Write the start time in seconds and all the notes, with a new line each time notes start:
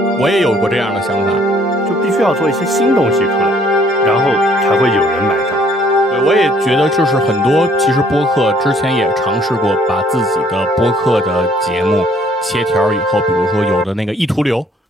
Already playing: G3 A#3 F4 A4 D5 F5 D6
0.27 A4 A5
0.66 G4
0.99 C5
2.01 G5
8.18 A4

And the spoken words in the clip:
我也有过这样的想法。就必须要做一些新东西出来，然后才会有人买账。对，我也觉得就是很多其实播客之前也尝试过把自己的播客的节目切条以后，比如说有的那个一图流